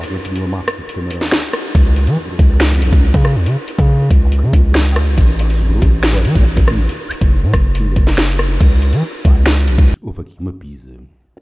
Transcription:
0.03 closed hi-hat
0.25 closed hi-hat
0.36 closed hi-hat
0.68 cross-stick, closed hi-hat
0.89 closed hi-hat
1.11 closed hi-hat
1.21 snare
1.31 finger snap, snare
1.53 cross-stick, closed hi-hat
1.75 C#2, kick, closed hi-hat
1.96 closed hi-hat
2.07 E3, closed hi-hat
2.39 C#2, kick, closed hi-hat
2.60 finger snap, snare, closed hi-hat
2.82 B1, closed hi-hat
2.93 C#2, kick
3.14 C#3, kick, closed hi-hat
3.25 cross-stick
3.36 E2
3.46 C#3, closed hi-hat
3.68 closed hi-hat
3.78 C#3, kick, closed hi-hat
4.11 C#2, kick, closed hi-hat
4.32 closed hi-hat
4.43 C#3
4.53 C#2, kick, closed hi-hat
4.74 finger snap, snare
4.96 D2, cross-stick, closed hi-hat
5.07 C#2
5.18 A1, kick, closed hi-hat
5.39 closed hi-hat
5.50 closed hi-hat
5.82 A1, kick, closed hi-hat
6.03 finger snap, snare, closed hi-hat
6.25 E3, closed hi-hat
6.35 A1, kick
6.57 A1, kick, closed hi-hat
6.68 cross-stick
6.89 closed hi-hat
7.11 closed hi-hat
7.21 F#1, kick, closed hi-hat
7.43 A2
7.53 F#1, kick, cross-stick, closed hi-hat
7.75 closed hi-hat
7.96 F#1, kick, closed hi-hat
8.07 snare
8.17 finger snap, snare
8.39 cross-stick, closed hi-hat
8.61 C#2, kick, closed hi-hat, crash
8.82 closed hi-hat
8.93 E3, closed hi-hat
9.25 C#2, kick, closed hi-hat
9.46 finger snap, snare, closed hi-hat
9.68 B1, closed hi-hat
9.78 C#2, kick

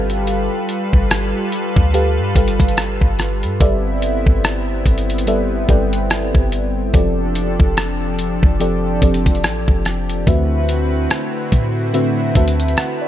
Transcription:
Already playing: G1 G3 F4 G4 A4 B4 F5 G5
0.10 closed hi-hat
0.27 closed hi-hat
0.69 closed hi-hat
0.93 G1, kick
1.11 cross-stick, closed hi-hat
1.52 closed hi-hat
1.76 D2, kick
1.93 G3 G4 A4 B4 F5, closed hi-hat
2.18 G2
2.35 G1 G3 G4 A4 B4 F5, kick, closed hi-hat
2.48 closed hi-hat
2.60 kick, closed hi-hat
2.68 closed hi-hat
2.77 cross-stick, closed hi-hat
3.01 G1, kick
3.19 cross-stick, closed hi-hat
3.43 G2, closed hi-hat
3.60 G1 G3 B3 C4 E4 G4 A4 B4 D5 E5, kick, closed hi-hat
4.02 closed hi-hat
4.26 G1, kick
4.44 cross-stick, closed hi-hat
4.86 G1, kick, closed hi-hat
4.98 closed hi-hat
5.10 closed hi-hat
5.18 closed hi-hat
5.27 G3 G4 A4 B4 D5 E5, closed hi-hat
5.68 G1 G3 G4 A4 B4 D5 G5, kick, closed hi-hat
5.93 closed hi-hat
6.10 cross-stick, closed hi-hat
6.35 G1, kick
6.52 closed hi-hat
6.93 F1 F3 C4 D4 G4 A4 D5, kick, closed hi-hat
7.35 closed hi-hat
7.60 F1, kick
7.77 cross-stick, closed hi-hat
8.19 closed hi-hat
8.43 F1, kick
8.60 F3 C4 G4 A4 D5, closed hi-hat
9.01 F1 F3 C4 G4 A4 D5, kick, closed hi-hat
9.14 closed hi-hat
9.26 kick, closed hi-hat
9.35 closed hi-hat
9.44 A1, cross-stick, closed hi-hat
9.68 F1, kick
9.85 cross-stick, closed hi-hat
10.09 closed hi-hat
10.26 D2 D3 A3 C4 E4 F#4 B4 E5, kick, closed hi-hat
10.69 closed hi-hat
11.11 cross-stick, closed hi-hat
11.52 A2, kick, closed hi-hat
11.93 D3 A3 C4 F#4 B4 E5, closed hi-hat
12.35 D2 D3 A3 C4 F#4 B4 E5 A5, kick, closed hi-hat
12.48 closed hi-hat
12.60 closed hi-hat
12.68 closed hi-hat
12.77 F#5, cross-stick, closed hi-hat
13.01 D5

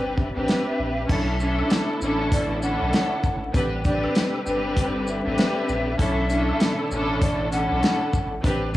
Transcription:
Already playing: G1 C4 D4 G4 B4
0.18 E5, kick
0.35 A1 C4 D4 G4 B4
0.48 snare, closed hi-hat
0.79 A#1
1.07 B1 D3 A3 B3 C#4 D4 E4 A4 E5, kick, crash, shaker
1.40 C#4 D4 E4 A4, shaker
1.59 high woodblock
1.70 snare, closed hi-hat, shaker
1.89 high woodblock
2.01 A1 C#4 D4 E4 A4, shaker
2.32 D5, kick, closed hi-hat, shaker
2.62 C#4 D4 E4 A4 F#5, shaker
2.81 B1
2.93 snare, closed hi-hat, shaker
3.23 G#1, kick, shaker
3.53 A1 C3 D3 G3 C4 D4 G4 B4, kick, closed hi-hat, shaker
3.84 C4 D4 G4 B4 D5, kick, closed hi-hat, shaker
4.04 high woodblock
4.15 snare, closed hi-hat, shaker
4.34 high woodblock
4.45 G1 C4 D4 G4 B4, shaker
4.76 kick, closed hi-hat, shaker
5.07 E5, shaker
5.25 A1 C4 D4 G4 B4
5.38 snare, closed hi-hat, shaker
5.68 A#1, shaker
5.97 B1 B2 E3 A3 C#4 D4 E4 A4 E5, kick, closed hi-hat, shaker
6.29 C#4 D4 E4 A4, closed hi-hat, shaker
6.49 high woodblock
6.60 snare, closed hi-hat, shaker
6.79 high woodblock
6.91 A1 C#4 D4 E4 A4, shaker
7.21 D5, kick, closed hi-hat, shaker
7.51 C#4 D4 E4 A4 F#5, closed hi-hat, shaker
7.71 B1
7.83 snare, closed hi-hat, shaker
8.13 G#1, kick, shaker
8.43 A1 C3 G3 C4 D4 G4 B4, kick, closed hi-hat, shaker

